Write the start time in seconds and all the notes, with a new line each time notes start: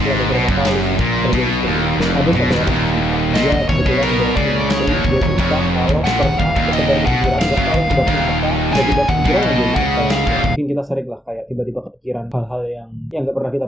0.00 G#1 G#2
0.31 B1 B2
0.48 F#1 F#2, kick
0.65 snare, crash
0.98 A#1 A#2, kick
1.32 B1 B2, kick, crash
1.65 D#1 D#2
1.97 F1, snare
2.02 F2
2.31 B1, mid tom
2.35 B2
2.48 D#1, snare
2.52 D#2
2.67 D#1 D#2, kick, crash
3.34 A#1 A#2 D#5, snare, crash
3.52 D#1 D#2, kick
3.69 D#1 D#2 C#5, kick
3.86 B1 B2, kick
4.03 A#4, crash
4.35 C#2 C#3 D5, kick
4.70 C#5, snare, crash
4.87 D#1 D#2, kick
5.04 D#1 D#2, kick
5.21 D#1 D#2, kick
5.38 F1 F2, kick, crash
5.89 D#1 D#2, kick
6.04 A#1 A#2 F#5, snare, crash
6.22 D#1 D#2, kick
6.39 D#1 D#2 F5, kick
6.55 D#1 D#2, kick
6.73 D#5, crash
7.06 B1 B2 F#5, kick
7.23 D#1 D#2, kick
7.39 F5, snare, crash
7.57 F#1 F#2, kick
7.74 D#1 D#2, kick
7.90 D#1 D#2, kick
8.07 D#1 D#2, kick, crash
8.73 A#1 A#2 G#5, snare, crash
8.92 D#1 D#2, kick
9.08 D#1 D#2 F#5, kick
9.25 B1 B2, kick
9.43 D#5, crash
9.75 C#2 C#3 F#5, kick
10.10 F5, snare, crash
10.26 D#1 D#2, kick
10.44 D#1 D#2, kick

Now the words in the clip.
Setelah beberapa kali terjadi seperti itu ada satu orang yang cerita. Dia kebetulan udah punya istri. Dia cerita kalau pernah sekedar kepikiran nggak tahu sebabnya apa tiba-tiba kepikiran aja gitu. Kayak ya mungkin kita sering lah kayak tiba-tiba kepikiran hal-hal yang yang nggak pernah kita